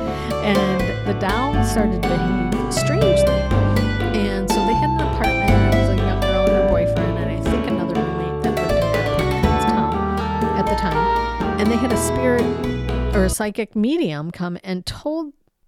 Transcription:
Already playing: upright bass D2, cuban tres E5
0.05 nylon-string guitar D3 A3 D4 F#4, high conga
0.30 cuban tres D5, high conga
0.55 nylon-string guitar D3 A3 D4 F#4, cuban tres C5, high conga
0.79 upright bass A1, cuban tres B4, muted nylon-string guitar stroke, high conga
1.04 nylon-string guitar D3 A3 D4 F#4, high conga
1.28 upright bass A1, nylon-string guitar A3 D4 F#4, cuban tres A4, high conga
1.53 upright bass G1, nylon-string guitar D3 A3 D4 F#4, high conga
1.78 nylon-string guitar A3 D4 F#4, high conga
2.03 nylon-string guitar B2 D3 G3 B3 G4, cuban tres F#5, high bongo, high conga
2.28 high bongo, high conga
2.52 nylon-string guitar B2 D3 G3 B3 G4, high bongo, high conga
2.77 upright bass C2, cuban tres E5, muted nylon-string guitar stroke, high bongo, high conga
3.01 nylon-string guitar D#3 G3 D4 G4, cuban tres D5, high bongo, high conga, low conga
3.27 nylon-string guitar G3 D4 G4, cuban tres C5, high bongo, high conga, low conga
3.51 upright bass G1, nylon-string guitar C3 D#3 G3 D4 G4, high bongo, low bongo, high conga
3.76 nylon-string guitar G3 D4 G4, cuban tres B4, high conga
4.00 nylon-string guitar G3 B3 F4, high bongo, high conga
4.25 high bongo, high conga
4.50 nylon-string guitar G3 B3 F4, cuban tres A5, high bongo, high conga
4.74 upright bass C2, muted nylon-string guitar stroke, high bongo, high conga
4.99 nylon-string guitar E3 G3 C4 E4, high bongo, high conga
5.23 upright bass A1, nylon-string guitar G3 C4 E4, cuban tres G5, high conga
5.48 upright bass G1, nylon-string guitar C3 E3 G3 C4 E4, cuban tres F#5, high bongo, low bongo, high conga
5.72 nylon-string guitar G3 C4 E4, cuban tres E5, high bongo, high conga
5.98 nylon-string guitar D3 G3 B3 G4, high bongo, high conga
6.22 cuban tres D5, high bongo, high conga
6.47 nylon-string guitar D3 G3 B3 G4, high bongo, high conga
6.71 upright bass A1, muted nylon-string guitar stroke, high bongo, high conga
6.96 nylon-string guitar E3 A3 C#4 E4, high bongo, high conga, low conga
7.20 nylon-string guitar A3 C#4 E4, high bongo, high conga
7.45 upright bass D2, nylon-string guitar E3 A3 C#4 E4, high bongo, low bongo, high conga
7.69 nylon-string guitar A3 C#4 E4, high conga
7.95 nylon-string guitar D3 A3 D4 F#4, high bongo, high conga
8.20 high bongo, high conga
8.43 nylon-string guitar D3 A3 D4 F#4, high bongo, high conga
8.57 cuban tres E5
8.68 upright bass A1, cuban tres D5, muted nylon-string guitar stroke, high bongo, high conga
8.82 cuban tres C5
8.93 nylon-string guitar D3 A3 D4 F#4, cuban tres B4, high bongo, high conga
9.06 cuban tres D4
9.18 upright bass C2, nylon-string guitar A3 D4 F#4, cuban tres F#4, high bongo, high conga
9.31 cuban tres A4
9.43 upright bass D#2, nylon-string guitar D3 A3 D4 F#4, muted trumpet A4, cuban tres B4, high bongo, high conga
9.67 nylon-string guitar A3 D4 F#4, low bongo, high conga
9.92 nylon-string guitar D#3 G3 A#3 D#4 G4, muted trumpet G4, high bongo, high conga
10.17 cuban tres A#3, muted trumpet A4, high bongo
10.41 nylon-string guitar D#3 G3 A#3 D#4 G4, high bongo, high conga
10.66 upright bass A#1, cuban tres D#4, muted nylon-string guitar stroke, high bongo, high conga
10.91 nylon-string guitar G3 A#3 D#4 G4, cuban tres G4, high bongo, high conga
10.95 muted trumpet A#4
11.15 nylon-string guitar A#3 D#4 G4, cuban tres A#4, high bongo, high conga
11.40 upright bass E2, nylon-string guitar D#3 G3 A#3 D#4 G4, muted trumpet G4, high bongo, low bongo, high conga
11.65 nylon-string guitar A#3 D#4 G4, cuban tres E4, high conga
11.89 nylon-string guitar B2 E3 G#3 B3 E4, cuban tres E4, muted trumpet E4, high bongo, high conga
12.14 high bongo, high conga
12.38 nylon-string guitar B2 E3 G#3 B3 E4, cuban tres G#4, high bongo, high conga
12.63 upright bass B1, cuban tres B4, muted nylon-string guitar stroke, high bongo, high conga
12.87 nylon-string guitar E3 G#3 B3 E4, high bongo, high conga
13.12 nylon-string guitar G#3 B3 E4, cuban tres G#4, high conga

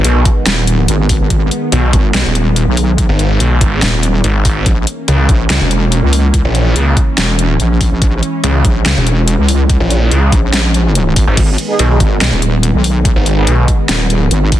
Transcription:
Already playing: supersaw synth D#3 G#3 B3
0.04 detuned saw bass B1, closed hi-hat
0.25 kick, closed hi-hat
0.46 wobble bass D#1, snare, closed hi-hat
0.67 closed hi-hat
0.88 wobble bass G#1, closed hi-hat
1.09 kick, open hi-hat
1.20 wobble bass G#1
1.30 wobble bass G#1, kick, closed hi-hat
1.51 closed hi-hat
1.72 detuned saw bass B1, closed hi-hat
1.93 wobble bass G#1, kick, closed hi-hat
2.14 detuned saw bass B1, snare, closed hi-hat
2.25 wobble bass D#1
2.35 closed hi-hat
2.56 closed hi-hat
2.67 wobble bass B1
2.77 open hi-hat
2.98 kick, closed hi-hat
3.09 detuned saw bass G#1
3.19 detuned saw bass G#1, closed hi-hat
3.40 detuned saw bass B1, closed hi-hat
3.61 detuned saw bass G#1, kick, closed hi-hat
3.82 wobble bass D#1, snare, closed hi-hat
4.03 closed hi-hat
4.24 detuned saw bass G#1, closed hi-hat
4.45 detuned saw bass G#1, kick, open hi-hat
4.66 wobble bass A#1, supersaw synth E3 A#3 C#4, kick, closed hi-hat
4.87 closed hi-hat
5.08 detuned saw bass C#2, closed hi-hat
5.29 wobble bass A#1, kick, closed hi-hat
5.50 detuned saw bass C#2, snare, closed hi-hat
5.61 wobble bass E1
5.71 closed hi-hat
5.92 closed hi-hat
6.03 wobble bass C#2
6.13 open hi-hat
6.34 kick, closed hi-hat
6.45 detuned saw bass A#1
6.55 detuned saw bass A#1, closed hi-hat
6.76 detuned saw bass C#2, closed hi-hat
6.97 kick, closed hi-hat
7.18 wobble bass E1, snare, closed hi-hat
7.39 closed hi-hat
7.60 wobble bass A#1, closed hi-hat
7.81 kick, open hi-hat
7.92 wobble bass A#1
8.02 wobble bass A#1, supersaw synth G#3, kick, closed hi-hat
8.23 closed hi-hat
8.44 detuned saw bass C#2, closed hi-hat
8.65 wobble bass A#1, kick, closed hi-hat
8.86 detuned saw bass C#2, snare, closed hi-hat
8.97 wobble bass E1
9.07 closed hi-hat
9.28 closed hi-hat
9.38 wobble bass C#2
9.49 open hi-hat
9.70 kick, closed hi-hat
9.80 detuned saw bass A#1
9.90 detuned saw bass A#1, closed hi-hat
10.11 detuned saw bass C#2, closed hi-hat
10.32 wobble bass A#1, kick, closed hi-hat
10.53 snare, closed hi-hat
10.74 closed hi-hat
10.95 closed hi-hat
11.16 wobble bass G#1, kick, open hi-hat
11.27 detuned saw bass G#1
11.37 wobble bass G#1, supersaw synth D#3 B3, kick, closed hi-hat, crash
11.58 closed hi-hat
11.69 brass ensemble B3 D#4 G#4
11.79 detuned saw bass B1, closed hi-hat
11.90 brass ensemble B3 D#4 G#4
12.00 wobble bass G#1, kick, closed hi-hat
12.21 detuned saw bass B1, snare, closed hi-hat
12.32 wobble bass D#1
12.42 closed hi-hat
12.63 closed hi-hat
12.74 wobble bass B1
12.84 open hi-hat
13.05 kick, closed hi-hat
13.16 detuned saw bass G#1
13.26 detuned saw bass G#1, closed hi-hat
13.37 brass ensemble B3 D#4 G#4
13.47 detuned saw bass B1, closed hi-hat
13.68 kick, closed hi-hat
13.89 wobble bass D#1, snare, closed hi-hat
14.10 closed hi-hat
14.31 wobble bass G#1, closed hi-hat
14.52 kick, open hi-hat

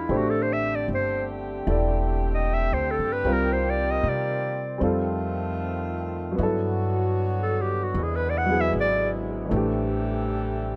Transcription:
Already playing: grand piano B3 D4 G#4, clarinet E4
0.09 upright bass A1, saxophone section D3 A3 C4 G4, grand piano A3 D4 G4 C5
0.17 clarinet F#4
0.30 clarinet A4
0.42 clarinet C5
0.53 clarinet E5
0.75 clarinet D5
0.88 upright bass G1
0.94 clarinet C5
1.67 upright bass E1, grand piano E4 A4 D5
2.34 clarinet D#5
2.54 clarinet E5
2.72 upright bass D2, clarinet C5
2.91 clarinet A4
2.99 upright bass G2
3.13 clarinet B4
3.24 upright bass C2, saxophone section D#3 A#3, grand piano G3 C4 F4 A#4
3.32 clarinet A#4
3.53 clarinet C5
3.70 clarinet D5
3.91 clarinet D#5
4.03 upright bass C3
4.09 clarinet D5
4.78 upright bass F2, grand piano G3 C4 F4, saxophone section A3
4.82 saxophone section D#3 F4, grand piano A4
6.32 grand piano F#3 B3
6.37 upright bass G2, saxophone section D3 F#3 B3 F#4, grand piano E4
6.43 grand piano A4
7.43 clarinet A4
7.61 clarinet G4
7.83 clarinet F#4
7.94 upright bass E2, saxophone section C3 G#3 E4
8.03 clarinet G#4
8.16 clarinet B4
8.30 clarinet D5
8.38 clarinet F#5
8.46 grand piano F#3 B3 E4
8.51 grand piano G#4
8.61 clarinet E5
8.73 upright bass G#1
8.80 clarinet D5
9.45 grand piano E3 A3, saxophone section G3
9.50 upright bass A1, saxophone section E3 A3 G4, grand piano D4
9.57 grand piano G4

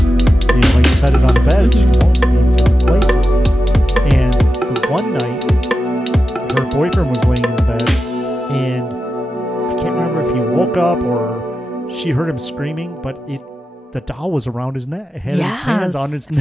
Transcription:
Already playing: sub bass F#1, ambient pad B3 E4 F#4 D5
0.19 closed hi-hat
0.27 kick
0.41 closed hi-hat
0.49 cross-stick
0.63 kick, snare, closed hi-hat
0.71 sub bass D2
0.85 snare, closed hi-hat
0.92 sub bass B1, kick
1.07 closed hi-hat
1.14 cross-stick
1.29 cross-stick, closed hi-hat
1.35 ambient pad D5, cross-stick
1.50 ambient pad A4, closed hi-hat
1.72 closed hi-hat
1.79 sub bass B1
1.94 closed hi-hat
2.01 kick
2.15 closed hi-hat
2.22 cross-stick
2.58 closed hi-hat
2.66 kick
2.80 closed hi-hat
2.88 sub bass A1, cross-stick
3.02 sub bass F#1, cross-stick, closed hi-hat
3.09 cross-stick
3.23 closed hi-hat
3.45 kick, closed hi-hat
3.67 closed hi-hat
3.75 kick
3.89 closed hi-hat
3.96 cross-stick
4.11 kick
4.32 closed hi-hat
4.40 kick
4.54 closed hi-hat
4.62 cross-stick
4.76 cross-stick, closed hi-hat
4.83 ambient pad E5, cross-stick
4.98 closed hi-hat
5.20 closed hi-hat
5.41 closed hi-hat
5.49 kick
5.63 closed hi-hat
5.71 cross-stick
6.06 closed hi-hat
6.14 kick
6.28 closed hi-hat
6.36 cross-stick
6.50 cross-stick, closed hi-hat
6.57 cross-stick
6.71 closed hi-hat
6.93 kick, closed hi-hat
7.15 closed hi-hat
7.22 kick
7.36 closed hi-hat
7.44 cross-stick
7.58 kick
7.80 closed hi-hat
7.87 ambient pad B3, kick, snare, crash
7.96 ambient pad F#4
8.03 ambient pad A4
8.07 ambient pad D5

